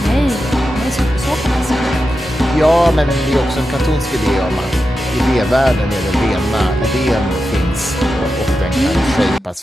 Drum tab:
HH |x-o-x-o-x-o-----|x-o-x-o-x-o-x-o-|x-o-x-o-x-o-x-o-|x-o-x-o-x-o-x-o-|
SD |----o-------o-oo|----o-------o---|----o-------o---|----o-------o---|
BD |o---o---o---o---|o---o---o---o---|o---o---o---o---|o---o---o---o---|

HH |x-o-x-o-x-o-----|
SD |----o-------oooo|
BD |o---o---o---o---|